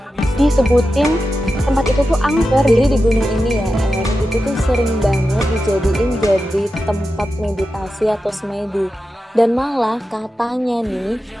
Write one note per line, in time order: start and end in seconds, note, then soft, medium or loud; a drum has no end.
0.18 1.00 G3 medium
0.18 1.01 D4 medium
0.22 0.57 G1 medium
0.22 1.02 F#4 medium
0.22 1.03 A4 medium
0.22 kick loud
0.22 cabasa medium
0.22 claves medium
0.27 1.04 B4 loud
0.38 cabasa soft
0.51 cabasa medium
0.65 0.98 D2 medium
0.65 cabasa soft
0.65 claves medium
0.78 cabasa medium
0.93 cabasa soft
1.02 1.39 G1 medium
1.02 1.54 G3 medium
1.02 1.56 D4 medium
1.02 1.56 F#4 medium
1.02 1.57 A4 medium
1.02 cross-stick medium
1.02 cabasa medium
1.02 claves medium
1.06 1.57 B4 medium
1.20 cabasa soft
1.32 cabasa medium
1.47 1.80 G1 medium
1.47 cabasa soft
1.47 claves medium
1.55 2.36 G3 medium
1.55 2.37 D4 medium
1.55 2.38 F#4 medium
1.59 2.39 A4 medium
1.59 2.40 B4 loud
1.59 kick loud
1.59 cabasa medium
1.75 cabasa soft
1.86 2.21 G1 medium
1.86 cross-stick medium
1.86 cabasa medium
1.86 claves medium
2.02 cabasa soft
2.13 cabasa medium
2.29 cabasa soft
2.29 claves medium
2.37 3.18 A3 medium
2.37 3.19 E4 medium
2.41 2.75 A1 medium
2.41 3.20 G4 medium
2.41 3.21 B4 medium
2.41 cabasa medium
2.45 3.22 C5 loud
2.57 cabasa soft
2.68 cabasa medium
2.68 claves medium
2.83 3.16 G1 medium
2.83 cabasa medium
2.96 cabasa medium
3.11 cabasa soft
3.11 claves medium
3.21 3.57 A1 medium
3.21 3.72 A3 medium
3.21 3.74 E4 medium
3.21 3.74 G4 medium
3.21 3.75 B4 medium
3.21 cabasa medium
3.25 3.75 C5 loud
3.38 kick medium
3.38 cabasa soft
3.50 cabasa medium
3.50 claves medium
3.65 3.98 A1 medium
3.65 cabasa soft
3.73 4.54 A3 medium
3.73 4.55 E4 medium
3.73 4.56 G4 medium
3.73 kick medium
3.78 4.57 B4 medium
3.78 4.58 C5 loud
3.78 cabasa medium
3.93 cabasa soft
3.93 claves medium
4.04 4.39 A1 medium
4.04 cross-stick medium
4.04 cabasa medium
4.20 kick medium
4.20 cabasa soft
4.32 cabasa medium
4.32 claves medium
4.47 cabasa soft
4.55 4.93 D2 medium
4.55 5.36 D3 medium
4.55 5.37 D4 medium
4.55 5.38 G4 medium
4.55 kick loud
4.60 5.39 C5 medium
4.60 5.40 E5 loud
4.60 cabasa medium
4.75 cabasa soft
4.75 claves medium
4.86 cabasa medium
5.02 5.34 C2 loud
5.02 cabasa soft
5.13 cabasa medium
5.13 claves medium
5.30 cabasa soft
5.39 5.75 D2 medium
5.39 5.92 D3 medium
5.39 5.92 D4 medium
5.39 5.93 G4 medium
5.39 5.93 C5 medium
5.39 cross-stick medium
5.39 cabasa medium
5.43 5.94 E5 loud
5.56 cabasa soft
5.56 claves medium
5.68 cabasa medium
5.83 6.16 D2 loud
5.83 cabasa soft
5.93 6.48 D3 medium
5.93 6.48 D4 medium
5.93 6.48 G4 medium
5.93 6.49 C5 medium
5.93 6.49 E5 loud
5.93 kick medium
5.93 cabasa medium
5.93 claves medium
6.11 cabasa soft
6.22 6.57 E2 medium
6.22 cross-stick medium
6.22 cabasa medium
6.38 cabasa soft
6.38 claves medium
6.51 cabasa medium
6.66 cabasa medium
6.73 7.11 E2 medium
6.73 7.54 E3 loud
6.73 7.55 D4 medium
6.73 7.56 F#4 medium
6.73 cabasa medium
6.73 claves medium
6.79 7.57 G4 medium
6.79 7.58 E5 loud
6.93 cabasa soft
7.05 cabasa loud
7.20 7.53 D2 medium
7.20 cabasa medium
7.20 claves medium
7.31 cabasa medium
7.48 cabasa soft
7.57 7.93 E2 medium
7.57 8.09 E3 medium
7.57 8.10 D4 medium
7.57 8.11 F#4 medium
7.57 8.11 G4 medium
7.57 8.12 E5 loud
7.57 cabasa medium
7.57 claves medium
7.74 kick medium
7.74 cabasa soft
7.86 cabasa medium
8.02 8.40 E2 medium
8.02 cabasa soft
8.02 claves medium
8.10 8.91 E3 medium
8.10 8.92 D4 medium
8.10 kick loud
8.10 cabasa medium
8.14 8.93 F#4 medium
8.14 8.94 G4 medium
8.18 8.95 E5 loud
8.29 cabasa soft
8.40 8.51 D2 medium
8.40 cross-stick medium
8.40 cabasa medium
8.40 claves medium
8.56 kick medium
8.56 cabasa soft
8.68 cabasa medium
8.83 cabasa soft
8.83 claves medium